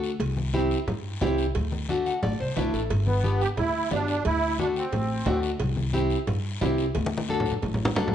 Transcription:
Already playing: D2 F#4 A4
0.04 short guiro
0.20 C2, cowbell, long guiro
0.37 high conga
0.54 C4 E4 G4, high conga, short guiro
0.71 short guiro
0.87 G2, cowbell, low conga, long guiro
1.21 C2 C4 E4 G4, high conga, low conga, low timbale, short guiro
1.38 short guiro
1.55 D2, cowbell, low conga, long guiro
1.72 high conga
1.89 A3 D4 F#4, high conga, short guiro
2.06 F#5, short guiro
2.22 A1 D5, cowbell, low conga, long guiro
2.40 C2 C5
2.56 B1 A3 D4 E4 B4, high conga, low timbale, short guiro
2.74 A1 A4, short guiro
2.90 G1, cowbell, low conga, long guiro
3.07 B3, high conga
3.24 B3 D4 G4, high conga, short guiro
3.40 G4, short guiro
3.57 D2 E4, cowbell, low conga, long guiro
3.91 G1 B3 D4 G4, high conga, low timbale, short guiro
4.08 short guiro
4.25 D2 E4, cowbell, low conga, long guiro
4.58 A3 D4 F#4, high conga, short guiro
4.76 C4, short guiro
4.92 A1, cowbell, low conga, long guiro
5.26 D2 A3 D4 F#4, high conga, low conga, low timbale, short guiro
5.43 short guiro
5.60 C2, cowbell, low conga, long guiro
5.77 high conga
5.93 C4 E4 G4, high conga, short guiro
6.11 short guiro
6.27 G2, cowbell, low conga, long guiro
6.61 C2 C4 E4 G4, high conga, low conga, low timbale, short guiro
6.78 short guiro
6.95 D2, cowbell, high conga, long guiro
7.06 high conga
7.18 high conga
7.29 D4 F#4 A4, high conga, short guiro
7.40 low conga
7.46 short guiro
7.52 low conga
7.62 A1, cowbell, low conga, long guiro
7.74 low conga
7.85 low conga
7.96 D2 D4 F#4 A4, low conga, low timbale, short guiro
8.08 low conga

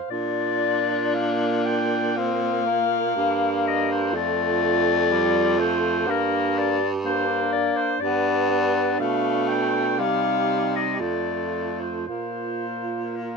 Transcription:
0.10 A#2 D4 F4 D5
1.14 A#3 F5
1.65 G5
2.16 C4 F5
2.66 A#3
3.16 G2 D4
3.67 D#5
3.92 C5
4.14 F2 A3 F4 D5
5.11 G3 F4
5.58 A3 C5
6.07 G2 A#3 D4 A#4
6.58 D5
7.05 A#3 D4 C5
7.52 D5
7.76 C5
8.00 G2 B3 D4 D5
8.50 B3
8.99 B2 A3 F5
9.48 G5
9.98 C3 G3 D#4 F5
10.75 D#5
11.00 F2 A3 F4 D5
11.80 C5
12.07 A#2 A#3 F4 C5
13.15 A#4

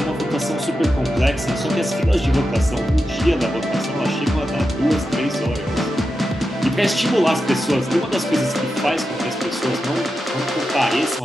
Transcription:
Already playing: G1 B2 D3 G3 A3 B3 F4 G4 A4 B4 E5, riser
0.00 B4
0.18 G1 D3 G3 A3 B3 F4 G4 A4 B4 F5, closed hi-hat
0.31 snare
0.41 D5, closed hi-hat
0.53 G1 G3 G4 A4 B4 F5
0.63 E5, closed hi-hat
0.82 G1 D3 G3 A3 B3 G4 A4 B4 D5 F5, kick, snare, closed hi-hat
0.86 F4
1.05 D5, closed hi-hat
1.17 G1 G3 G4 A4 B4 F5, kick, snare
1.27 closed hi-hat
1.38 E5
1.48 snare, closed hi-hat
1.60 G1 G3 G4 A4 B4 E5
1.70 D5, snare, closed hi-hat
1.91 G1 G3 G4 A4 B4 D5 F5, closed hi-hat
2.03 kick
2.13 F5, closed hi-hat
2.24 G1 G3 G4 A4 B4 F5, kick
2.33 D3 G3 A3 B3 F4 G5, snare, closed hi-hat
2.54 C2 D3 G3 C4 E4 G4 A4 D5 E5, kick, snare, closed hi-hat
2.77 E5, closed hi-hat
2.88 C2 C4 G4 A4 D5 E5, kick
2.98 closed hi-hat
3.10 E5
3.20 kick, snare, closed hi-hat
3.31 C2 C4 G4 A4 D5 E5
3.41 E5, snare, closed hi-hat
3.61 C2 D3 G3 A3 C4 G4 A4 D5 E5, closed hi-hat
3.65 E4
3.74 snare
3.84 G5, closed hi-hat
3.96 C2 C4 G4 A4 D5 E5
4.05 A5, snare, closed hi-hat
4.25 D3 G3 A3 C4 E4 G4 A4 D5 E5, kick, snare, closed hi-hat
4.48 D5, closed hi-hat
4.60 C2 C4 G4 A4 D5 E5, kick, snare
4.70 closed hi-hat
4.82 E5
4.91 kick, snare, closed hi-hat
5.03 C2 C4 G4 A4 D5 E5
5.13 D5, snare, closed hi-hat
5.34 C2 C4 G4 A4 D5 E5, closed hi-hat
5.46 kick
5.55 B4, closed hi-hat
5.67 C2 C4 G4 A4 D5 E5, kick
5.76 D3 G3 A3 C4 E4 A4, snare, closed hi-hat
5.96 C3 G3 A3 E4 G4 B4 C5 E5 G5, kick, snare, closed hi-hat
6.20 E5, snare, closed hi-hat
6.31 A1 A3 E4 B4 C5 G5, kick
6.41 snare, closed hi-hat
6.53 E5
6.63 kick, snare, closed hi-hat
6.74 A1 A3 E4 B4 C5 E5
6.84 E5, snare, closed hi-hat
7.04 A1 C3 G3 A3 B3 E4 B4 C5 E5 G5, snare, closed hi-hat
7.08 E4
7.27 G5, snare, closed hi-hat
7.38 A1 A3 E4 B4 C5 G5
7.48 A5, snare, closed hi-hat
7.68 C3 G3 A3 E4 B4 C5 G5, kick, snare, closed hi-hat
7.72 E4
7.91 C5, snare, closed hi-hat
8.03 A1 A3 E4 B4 C5 G5, kick
8.13 snare, closed hi-hat
8.24 D5
8.34 snare, closed hi-hat
8.46 A1 A3 E4 B4 C5 E5
8.55 C5, snare, closed hi-hat
8.77 A1 A3 E4 B4 C5 G5, snare, closed hi-hat
8.88 kick
8.98 E5, snare, closed hi-hat
9.10 A1 A3 E4 B4 C5 G5, kick
9.19 C3 G3 A3 B3 E4 F5, snare, closed hi-hat
9.39 D3 F3 A3 C4 F4 A4 C5 D5 G5, kick, snare, closed hi-hat
9.44 F4
9.53 snare
9.63 C5, snare, closed hi-hat
9.74 F3 F4 A4 D5 G5, kick, snare
9.84 snare, closed hi-hat
9.96 D5, snare
10.06 kick, snare, closed hi-hat
10.17 F1 F3 F4 A4 D5 F5, snare
10.27 C5, snare, closed hi-hat
10.39 snare
10.47 D3 F3 A3 C4 F4 A4 C5 D5 G5, snare, closed hi-hat
10.51 F4
10.60 snare
10.70 E5, snare, closed hi-hat
10.81 F3 F4 A4 D5 G5, snare
10.91 F5, snare, closed hi-hat
11.03 snare
11.11 D3 F3 A3 C4 F4 A4 D5 G5, kick, snare, closed hi-hat

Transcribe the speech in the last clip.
uma votação super complexa, só que as filas de votação no dia da votação elas chegam a dar duas, três horas. Assim. E para estimular as pessoas, e uma das coisas que faz com que as pessoas não, não compareçam